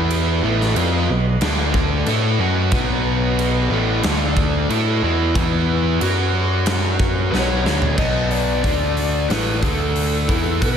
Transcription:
Already playing: E2 E3 B3 E4 B4 B5
0.11 crash
0.43 A1 A2 E3 A3 D#4 B4 D#5
0.61 snare
0.75 F2 F3 C4 F4, crash
1.09 B1 B2 F#3
1.41 D2 D3 A3 D4 A4 A5, snare, crash
1.74 kick
2.06 A2 A3 E4 A4 B4 D#5 F#5, crash
2.39 F#2 F#3 C#4 F#4
2.72 B1 B2 F#3 B3, kick, crash
3.39 crash
3.70 A1 A2 E3 A3
4.03 D2 D3 A3 D4 A4 A5, snare, crash
4.37 kick
4.69 A2 A3 E4 F#4 A4 D#5 B5, crash
5.02 E2 E3 B3 E4
5.34 E2 E3 B3 E4 B4 B5, kick, crash
6.00 F#2 F#3 C#4 F#4 C#5 C#6, crash
6.66 snare, crash
7.00 kick
7.31 B1 B2 F#3 B3 C#5 F#5 B5, snare
7.64 D2 D3 A3 D4, snare
7.82 floor tom
7.97 B1 B2 F#3 B3 D#5, kick, crash
8.30 D5, open hi-hat
8.63 D2 D3 A3 D4, kick, open hi-hat
8.97 open hi-hat
9.29 A1 A2 E3 A3 B4, snare, open hi-hat
9.62 D2 D3 A3 D4 A4, kick, open hi-hat
9.96 open hi-hat
10.28 E2 E3 B3 E4, kick, open hi-hat
10.62 B2 B3 F#4 B4, kick, open hi-hat

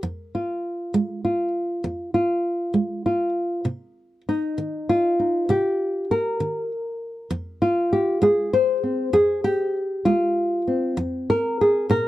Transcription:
0.03 F2
0.35 F4
0.94 G#3
1.25 F4
1.84 F2
2.14 F4
2.74 G#3
3.06 F4
3.65 C3
4.29 D#4
4.58 D#3
4.89 F4
5.20 D#4
5.49 C3 G4
6.11 A#4
6.40 D#3
7.31 F2
7.62 F4
7.93 G4
8.22 G#3 G#4
8.53 C5
8.83 C4
9.13 F2 G#4
9.44 G4
10.05 G#3 F4
10.68 C4
10.97 F2
11.30 A#4
11.61 G#4
11.90 A#2 A#4

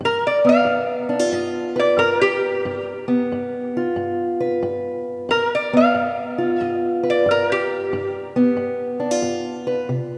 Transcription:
0.01 G2
0.05 A#4
0.27 D5
0.45 B3
0.49 F5
0.65 G2
1.09 D4
1.19 F4
1.32 G2 D#5
1.76 B4 D5
1.97 G2 A#4
2.21 G4
2.65 G2
3.08 B3
3.32 G2
3.77 F4
3.96 G2
4.40 B4
4.63 G2
5.29 G2 A#4
5.55 D5
5.73 B3 F5
5.94 G2
6.38 F4
6.61 G2 D#5
7.03 B4
7.10 D5
7.26 G2
7.31 A#4
7.52 G4
7.93 G2
8.36 B3
8.57 G2
9.00 D4
9.11 F4
9.22 G2
9.67 B4
9.89 C3

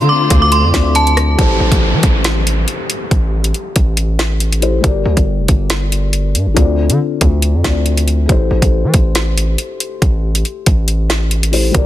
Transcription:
Already playing: D3 A3 C4 F4 D5
0.09 D6
0.30 D2, kick, closed hi-hat
0.42 D6
0.52 C6, closed hi-hat
0.64 F2
0.73 D2 D3 C4 F4 D5, kick, snare, closed hi-hat
0.95 A5, closed hi-hat
1.07 closed hi-hat
1.17 cross-stick, closed hi-hat
1.35 A1 A3 E4 G4, kick, closed hi-hat, downlifter
1.41 C5
1.60 A1
1.72 A1, kick, closed hi-hat
1.93 E3
2.03 A1, kick, closed hi-hat
2.24 snare, closed hi-hat
2.47 closed hi-hat
2.68 closed hi-hat
2.90 closed hi-hat
3.11 A1, kick, closed hi-hat
3.44 closed hi-hat
3.54 closed hi-hat
3.76 A1, kick, closed hi-hat
3.97 closed hi-hat
4.19 snare, closed hi-hat
4.40 closed hi-hat
4.53 closed hi-hat
4.60 A3 E4 G4 C5, closed hi-hat
4.81 G1 G3 G4 A#4, kick, closed hi-hat
4.86 D5
5.05 D2
5.17 G1, kick, closed hi-hat
5.39 F1
5.48 G1, kick, closed hi-hat
5.70 snare, closed hi-hat
5.92 closed hi-hat
6.13 closed hi-hat
6.35 G2, closed hi-hat
6.46 G1
6.54 D2 D3 C4 F4, kick, closed hi-hat
6.60 D5
6.90 D3, closed hi-hat
7.21 D2, kick, closed hi-hat
7.42 closed hi-hat
7.54 F2
7.63 D2 D3 C4 F4 D5, kick, snare, closed hi-hat
7.86 closed hi-hat
7.97 closed hi-hat
8.08 closed hi-hat
8.26 A1 A3 E4 G4, kick, closed hi-hat
8.31 C5
8.51 A1
8.62 A1, kick, closed hi-hat
8.84 E3
8.94 A1, kick, closed hi-hat
9.15 snare, closed hi-hat
9.38 closed hi-hat
9.58 closed hi-hat
9.80 closed hi-hat
10.02 A1, kick, closed hi-hat
10.35 closed hi-hat
10.45 closed hi-hat
10.66 A1, kick, closed hi-hat
10.88 closed hi-hat
11.10 snare, closed hi-hat
11.31 closed hi-hat
11.43 closed hi-hat
11.51 A3 E4 G4 C5, open hi-hat
11.71 G1 G3 G4 A#4, kick, closed hi-hat
11.77 D5

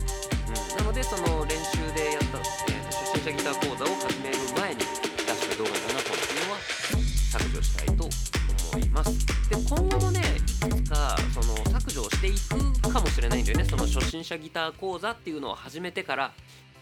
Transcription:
Already playing: G4 D5 A#5, riser
0.08 open hi-hat, shaker
0.23 closed hi-hat, shaker
0.32 kick, snare, closed hi-hat, shaker
0.47 shaker
0.55 open hi-hat, shaker
0.70 closed hi-hat, shaker
0.79 kick, snare, closed hi-hat, shaker
0.94 shaker
1.03 open hi-hat, shaker
1.17 closed hi-hat, shaker
1.26 kick, snare, closed hi-hat, shaker
1.41 shaker
1.50 open hi-hat, shaker
1.64 closed hi-hat, shaker
1.73 kick, snare, closed hi-hat, shaker
1.88 shaker
1.97 open hi-hat, shaker
2.11 closed hi-hat, shaker
2.21 kick, snare, closed hi-hat, shaker
2.36 shaker
2.44 open hi-hat, shaker
2.59 closed hi-hat, shaker
2.68 kick, snare, closed hi-hat, shaker
2.83 shaker
2.92 open hi-hat, shaker
3.06 closed hi-hat, shaker
3.15 kick, snare, closed hi-hat, shaker
3.30 shaker
3.39 snare, open hi-hat, shaker
3.53 closed hi-hat, shaker
3.62 kick, snare, closed hi-hat, shaker
3.77 shaker
3.86 snare, open hi-hat, shaker
4.01 closed hi-hat, shaker
4.10 kick, snare, closed hi-hat, shaker
4.25 shaker
4.33 snare, open hi-hat, shaker
4.48 closed hi-hat, shaker
4.57 kick, snare, closed hi-hat, shaker
4.72 shaker
4.81 snare, open hi-hat, shaker
4.95 closed hi-hat, shaker
5.04 kick, snare, closed hi-hat, shaker
5.19 snare, shaker
5.28 snare, open hi-hat, shaker
5.42 snare, closed hi-hat, shaker
5.51 kick, snare, closed hi-hat, shaker
5.66 snare, shaker
5.75 snare, open hi-hat, shaker
5.89 snare, closed hi-hat, shaker
5.99 kick, snare, closed hi-hat, reverse cymbal, shaker
6.06 snare
6.13 snare, shaker
6.18 snare
6.22 snare, open hi-hat, shaker
6.29 snare
6.37 snare, closed hi-hat, shaker
6.41 snare
6.70 snare
6.84 snare
6.93 G1, kick, closed hi-hat, crash, shaker
7.08 closed hi-hat, shaker
7.17 open hi-hat, shaker
7.31 closed hi-hat, shaker
7.40 G1, kick, clap, closed hi-hat, shaker
7.55 closed hi-hat, shaker
7.64 open hi-hat, shaker
7.79 finger snap, closed hi-hat, shaker
7.88 F1, kick, closed hi-hat, shaker
8.02 closed hi-hat, shaker
8.11 open hi-hat, shaker
8.26 closed hi-hat, shaker
8.35 kick, clap, closed hi-hat, shaker
8.49 closed hi-hat, shaker
8.58 open hi-hat, shaker
8.73 G1, finger snap, closed hi-hat, shaker
8.82 kick, closed hi-hat, shaker
8.97 closed hi-hat, shaker
9.06 G1, open hi-hat, shaker
9.20 closed hi-hat, shaker
9.29 kick, clap, closed hi-hat, shaker
9.44 closed hi-hat, shaker
9.53 G1, open hi-hat, shaker
9.68 closed hi-hat, shaker
9.77 A#1, kick, closed hi-hat, shaker
9.91 G2, finger snap, closed hi-hat, shaker
10.00 open hi-hat, shaker
10.15 closed hi-hat, shaker
10.24 A#1, kick, clap, open hi-hat, shaker
10.38 closed hi-hat, shaker
10.48 open hi-hat, shaker
10.62 G1, finger snap, closed hi-hat, shaker
10.71 G1, kick, closed hi-hat, shaker
10.86 closed hi-hat, shaker
10.95 open hi-hat, shaker
11.09 closed hi-hat, shaker
11.18 G1, kick, clap, closed hi-hat, shaker
11.33 closed hi-hat, shaker
11.42 open hi-hat, shaker
11.57 finger snap, closed hi-hat, shaker
11.66 F1, kick, closed hi-hat, shaker
11.80 closed hi-hat, shaker
11.89 open hi-hat, shaker
12.04 closed hi-hat, shaker
12.13 kick, clap, closed hi-hat, shaker
12.27 closed hi-hat, shaker
12.37 open hi-hat, shaker
12.51 G1, finger snap, closed hi-hat, shaker
12.60 kick, closed hi-hat, shaker
12.75 closed hi-hat, shaker
12.84 G1, open hi-hat, shaker
12.98 closed hi-hat, shaker
13.07 kick, clap, closed hi-hat, shaker
13.22 closed hi-hat, shaker
13.31 G1, open hi-hat, shaker
13.45 closed hi-hat, shaker
13.55 G2, kick, closed hi-hat, shaker
13.69 finger snap, closed hi-hat, shaker
13.78 A#1, open hi-hat, shaker
13.93 closed hi-hat, shaker
14.02 G1, kick, clap, open hi-hat, shaker

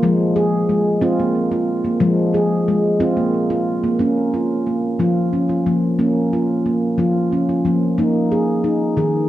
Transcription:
0.03 F3 G#3
0.36 G#4
0.69 G#3
1.01 C4 F4
1.20 A#3
1.51 F4
1.85 A#3
2.00 F3 G#3
2.34 G#4
2.68 G#3
3.00 C4 F4
3.17 A#3
3.50 F4
3.84 A#3
3.99 A#3 C#4
4.34 F4
4.67 A#3
4.99 F3 F4
5.33 C#4
5.49 F4
5.66 F3 A#3
5.99 A#3 C#4
6.33 F4
6.66 A#3
6.98 F3 F4
7.33 C#4
7.49 F4
7.65 F3 A#3
7.98 A#3 D#4
8.32 G#4
8.64 D#4
8.97 D#3 G#4

